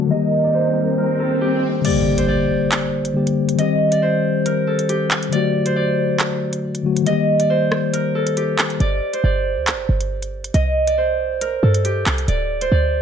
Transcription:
Already playing: D3 F#3 A3 F#4 G4 C5 D5
0.08 D#3 G3 D#4 A#4 D#5, swell
0.12 A#3 G4
0.44 D5
0.54 C5
0.98 A#4
1.19 A4
1.41 G4
1.81 D3 G3 D5, closed hi-hat, crash, impact
1.86 A#3 G4
2.18 C5, closed hi-hat
2.28 D5
2.72 clap, closed hi-hat
3.05 closed hi-hat
3.14 D3 G3 A#3 G4
3.27 closed hi-hat
3.49 closed hi-hat
3.55 D#3 G3 D#5, closed hi-hat
3.60 C4 G4
3.92 D5, closed hi-hat
4.02 C5
4.46 A#4, closed hi-hat
4.67 A4
4.79 closed hi-hat
4.89 G4, closed hi-hat
5.11 clap, closed hi-hat
5.23 closed hi-hat
5.29 D3 F#3 D5, closed hi-hat
5.34 A3 F#4
5.66 C5, closed hi-hat
5.76 D5
6.19 clap, closed hi-hat
6.53 closed hi-hat
6.75 closed hi-hat
6.83 D3 F#3 A3 F#4
6.97 closed hi-hat
7.03 D#3 G3 D#5, closed hi-hat
7.08 A#3 G4
7.40 D5, closed hi-hat
7.50 C5
7.72 cross-stick
7.93 A#4, closed hi-hat
8.15 A4
8.27 closed hi-hat
8.37 G4, closed hi-hat
8.59 cross-stick, clap, closed hi-hat
8.70 closed hi-hat
8.80 G1 D5, closed hi-hat
9.13 C5, closed hi-hat
9.24 G1 D5
9.57 D2
9.67 clap, closed hi-hat
9.73 G1
9.89 G1
10.01 closed hi-hat
10.22 closed hi-hat
10.44 closed hi-hat
10.54 C2 D#5, closed hi-hat
10.87 D5, closed hi-hat
10.98 C5
11.41 A#4, closed hi-hat
11.63 G2 A4
11.74 closed hi-hat
11.85 G4, closed hi-hat
12.06 C2, clap, closed hi-hat
12.18 closed hi-hat
12.28 D1 D5, closed hi-hat
12.61 C5, closed hi-hat
12.72 D2 D5

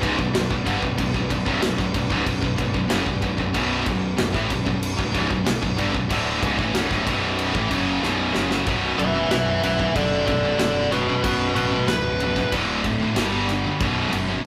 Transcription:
Already playing: F#3 B3 B4 D5
0.01 C#1 C#2 G#2, kick, crash
0.19 B0 B1 F#2, kick
0.35 B0 B1 F#2, snare, crash
0.50 B0 B1 F#2, kick
0.66 G1 G2 D3, kick, crash
0.82 B0 B1 F#2, kick
0.98 B0 B1 F#2, kick, crash
1.14 B0 B1 F#2, kick
1.30 B0 B1 F#2, kick, crash
1.45 B0 B1 F#2, kick
1.62 B0 B1 F#2, snare, crash
1.78 B0 B1 F#2, kick, snare
1.94 B0 B1 F#2, kick, crash
2.10 C#1 C#2 G#2, kick
2.25 B0 B1 F#2, kick, crash
2.41 B0 B1 F#2, kick
2.57 B0 B1 F#2, kick, crash
2.74 B0 B1 F#2, kick
2.89 F#1 F#2 C#3, snare, crash
3.05 B0 B1 F#2, kick
3.21 B0 B1 F#2, kick, crash
3.37 B0 B1 F#2, kick
3.53 B0 B1 F#2 B2, kick, crash
3.86 B0 B1 F#2, kick, crash
4.17 B0 B1 F#2, snare, crash
4.32 A1 A2 E3, kick, snare
4.49 B0 B1 F#2, kick, crash
4.65 B0 B1 F#2, kick
4.83 crash
4.97 B0 B1 F#2, kick
5.12 C#1 C#2 G#2, kick, crash
5.29 B0 B1 F#2, kick
5.45 B0 B1 F#2, snare, crash
5.62 B0 B1 F#2, kick
5.76 G1 G2 D3, kick, crash
5.93 B0 B1 F#2, kick
6.09 D1 D2 A2 D3, kick, crash
6.42 C#1 C#2 G#2, kick, crash
6.58 A1 A2 E3, kick
6.73 B0 B1 F#2, snare, crash
6.90 D1 D2 A2, kick, snare
7.06 B0 B1 F#2 B2, kick, crash
7.39 crash
7.54 A1 A2 E3, kick
7.70 F#1 F#2 C#3 F#3, kick, crash
8.02 B0 B1 F#2 B2, snare
8.35 F#1 F#2 C#3 F#3, snare
8.51 snare
8.66 B0 B1 F#2 B2, kick, crash
8.97 F#1 B1 F#2 B4 E5, crash
9.14 B1 F#2
9.31 B0 B1 F#2 B4 E5, snare, crash
9.63 B0 B1 F#2 B4 E5, crash
9.79 B1 F#2, kick
9.95 F#1 B1 F#2 A4 D5, kick, crash
10.26 B0 B1 F#2 A4 D5, kick, crash
10.43 B1 F#2
10.58 E1 B1 F#2 A4 D5, snare, crash
10.91 B1 F#2 B2 F#4 B4, snare, crash
11.08 B1 F#2
11.23 B0 B1 F#2 B2 F#4 B4, kick, crash
11.55 A1 B1 F#2 F#4 B4, crash
11.72 B1 F#2
11.87 C#1 B1 F#2 B4, snare, crash
12.20 B1 F#2, crash
12.36 B1 F#2, kick, snare
12.52 D1 D2 A2 D3, kick, crash
12.84 D2 A2, kick, crash
13.00 D2 A2
13.15 G1 G2 D3 G3, snare, crash
13.47 G2 D3, snare, crash
13.64 G2 D3
13.80 B0 B1 F#2 B2, kick, crash
14.12 F#1 B1 F#2, crash
14.28 B1 F#2

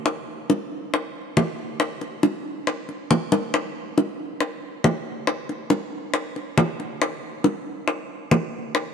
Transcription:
0.06 high bongo
0.50 high bongo
0.94 high bongo
1.37 high bongo, low bongo
1.80 high bongo
2.01 high bongo
2.23 high bongo
2.67 high bongo
2.89 high bongo
3.11 high bongo, low bongo
3.32 high bongo
3.54 high bongo
3.98 high bongo
4.41 high bongo
4.84 high bongo, low bongo
5.27 high bongo
5.49 high bongo
5.70 high bongo
6.14 high bongo
6.36 high bongo
6.58 high bongo, low bongo
6.80 high bongo
7.02 high bongo
7.44 high bongo
7.88 high bongo
8.31 high bongo, low bongo
8.75 high bongo

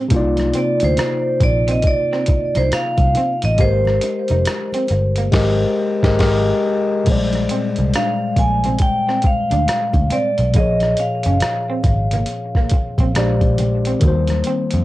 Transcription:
Already playing: C5
0.09 C2 C3 A#3 D4, kick, closed hi-hat, muted conga, low conga
0.15 F4 D5
0.19 D#4
0.37 cross-stick, closed hi-hat, high conga
0.54 C4 D5, closed hi-hat, muted conga
0.80 D2, closed hi-hat, high conga
0.84 C5
0.97 D#4, cross-stick, closed hi-hat, muted conga
1.40 A#1 D5, muted clean electric guitar stroke, kick, closed hi-hat
1.68 C4 D#5, closed hi-hat
1.82 kick, closed hi-hat
1.87 D5
2.13 C4, cross-stick
2.26 muted picked electric bass stroke, muted clean electric guitar stroke, kick, closed hi-hat
2.55 C2 D#4 C5, closed hi-hat, high conga
2.71 F5, muted picked electric bass stroke, cross-stick, closed hi-hat, muted conga
2.97 C2, kick, closed hi-hat, high conga
3.15 C4, closed hi-hat, muted conga, high conga, low conga
3.42 A1 D#5, closed hi-hat
3.56 G#1 G#3 G4, kick, closed hi-hat, muted conga, low conga
3.60 A#3 A#4 C5
3.65 B4
3.71 C5
3.85 cross-stick, high conga
4.01 muted clean electric guitar stroke, closed hi-hat, muted conga
4.28 F1 D#4, closed hi-hat, high conga
4.45 cross-stick, closed hi-hat, muted conga
4.72 C4, closed hi-hat, high conga
4.87 G1, muted clean electric guitar stroke, closed hi-hat, muted conga
5.16 A#3, closed hi-hat
5.32 G#1 G#3 G4 A#4, kick, snare, crash
5.36 D#5
6.03 G#1 G#3 G4 A#4, kick, snare
6.07 D#5
6.19 G#1 G#3 G4 A#4, kick, snare, crash
6.23 D#5
7.04 A#1 A#2 G#3, kick, closed hi-hat, crash, low conga
7.08 G3 C5 D5
7.33 cross-stick, closed hi-hat, high conga
7.49 C4, closed hi-hat, muted conga
7.76 C2, closed hi-hat, high conga
7.94 D4 F5, cross-stick, closed hi-hat, muted conga
8.36 A#1 G#5, muted clean electric guitar stroke, kick, closed hi-hat
8.64 C4, closed hi-hat, low conga
8.79 G5, kick, closed hi-hat, muted conga
9.09 C4, cross-stick
9.22 muted picked electric bass stroke, muted clean electric guitar stroke, kick, closed hi-hat, muted conga
9.27 F5
9.51 D2 D4, closed hi-hat, high conga
9.68 cross-stick, closed hi-hat
9.93 D2, kick, closed hi-hat, high conga
10.10 C4 D5, closed hi-hat, high conga, low conga
10.38 B1, closed hi-hat
10.52 A#1 A2 F3, kick, closed hi-hat, muted conga, low conga
10.56 A#2 A#3 G#4 D#5
10.60 C#5
10.80 cross-stick, closed hi-hat, high conga
10.97 F5, muted clean electric guitar stroke, closed hi-hat
11.23 F#1 C#4, closed hi-hat, high conga
11.40 cross-stick, closed hi-hat, muted conga
11.70 C4
11.83 G#1, muted clean electric guitar stroke, kick, closed hi-hat, muted conga
12.11 A#3, closed hi-hat, low conga
12.26 closed hi-hat
12.55 A#3, kick, cross-stick
12.70 muted picked electric bass stroke, kick, closed hi-hat
12.74 muted clean electric guitar stroke
12.98 A#1 C4, kick, closed hi-hat, high conga
13.15 A#1 A#2 G#3 D4 G4 C5 D5, cross-stick, closed hi-hat, muted conga
13.41 kick, closed hi-hat, high conga
13.58 muted clean electric guitar stroke, closed hi-hat, muted conga, high conga, low conga
13.85 C4, closed hi-hat
13.99 D#2 D#3 A#3, kick, closed hi-hat
14.04 F#4, muted conga, low conga
14.08 G3 C5
14.28 cross-stick, closed hi-hat, high conga
14.44 C4, closed hi-hat
14.71 F2, closed hi-hat, high conga

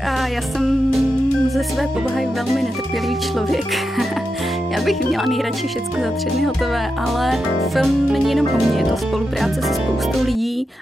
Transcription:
Already playing: C2
0.16 snare, hi-hat pedal, ride
0.40 D#3 A3 C4, ride
0.54 A1, ride
0.92 B1 D#3 A3 C4, snare, hi-hat pedal, ride
1.18 ride
1.31 C2 C4, ride
1.59 D#4
1.69 snare, hi-hat pedal, ride
1.95 G3 A#3 E4
2.08 G2, ride
2.34 D#4, snare
2.46 E4, snare, hi-hat pedal, ride
2.59 snare
2.72 G4, snare, ride
2.84 E2, ride
2.89 G4
3.22 snare, hi-hat pedal, ride
3.48 snare, ride
3.53 A#4
3.61 G2 G4, ride
4.00 G3 A#3 E4, snare, hi-hat pedal, ride
4.05 E4
4.25 ride
4.38 F2 F3 C4 D#4 A4, ride
4.43 F4
4.77 D#4, snare, hi-hat pedal, ride
5.02 E2, ride
5.06 C5
5.14 A2
5.19 A4
5.51 E4, snare, hi-hat pedal, ride
5.58 F4
5.78 G2, ride
5.91 F2 F3 C4 D#4 A4, ride
5.96 D#4
6.29 snare, hi-hat pedal, ride
6.54 F2, kick, ride
6.59 E4
6.68 C2
7.06 snare, hi-hat pedal, ride
7.31 F3 C4 D#4 A4, snare, ride
7.44 F2 G3 A3 C4 D#4 F4, ride
7.71 D#3 D#4
7.83 D2 F3, snare, hi-hat pedal, ride
7.87 F4
8.08 G#3 G#4, ride
8.21 D#2 A3 A4, ride
8.45 G3 A3 C4 D#4 F4, snare
8.49 C3
8.60 F2 D#3 D#4, snare, hi-hat pedal, ride
8.85 G3 G4, kick, ride
8.98 C2 A3 A4, ride
9.26 C3 C4
9.37 D2 D#3 D#4, snare, hi-hat pedal, ride
9.62 G3 A3 C4 D#4 F4 G4, ride
9.75 C2 A3 A4, ride
10.03 A#3 A#4
10.13 A1, snare, hi-hat pedal, ride
10.18 C4 C5

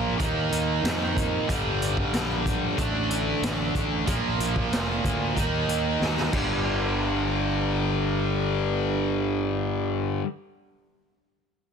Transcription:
Already playing: A#1 A#2 F3 A#3
0.17 D#2 D#3 A#3 D#4, kick, closed hi-hat
0.51 D#2, closed hi-hat
0.83 F2, snare, closed hi-hat
1.17 kick, closed hi-hat
1.47 G1 G2 D3 G3, kick, closed hi-hat
1.82 closed hi-hat
1.97 kick
2.12 A#1, snare, closed hi-hat
2.46 kick, closed hi-hat
2.77 A1 D3 A3 D4, kick, closed hi-hat
3.11 closed hi-hat
3.42 A1, snare, closed hi-hat
3.75 A1, kick, closed hi-hat
4.06 A#1 A#2 F3 A#3, kick, closed hi-hat
4.39 A#1, closed hi-hat
4.56 kick
4.72 F1, snare, closed hi-hat
5.04 D2, kick, closed hi-hat
5.35 D#2 D#3 A#3 D#4, kick, closed hi-hat
5.68 D#2, closed hi-hat
6.00 D#2, snare
6.17 snare
6.31 G1 G2 D3, kick, crash
6.35 G3

